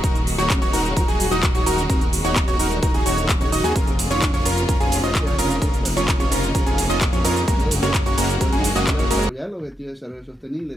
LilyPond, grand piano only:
\new Staff \with { instrumentName = "Grand piano" } { \time 4/4 \key ees \minor \tempo 4 = 129 bes''8 r16 des'''8 des'''16 bes''8 bes''16 aes''8 ees'''8 des'''16 bes''8 | bes''8 r16 des'''8 des'''16 bes''8 bes''16 aes''16 des'''8 r16 des'''16 ees'''16 aes''16 | bes''8 r16 des'''8 des'''16 bes''8 bes''16 aes''8 ees'''8 des'''16 bes''8 | bes''8 r16 des'''8 des'''16 bes''8 bes''16 aes''8 ees'''8 des'''16 bes''8 |
bes''8 r16 des'''8 des'''16 bes''8 bes''16 aes''8 ees'''8 des'''16 bes''8 | }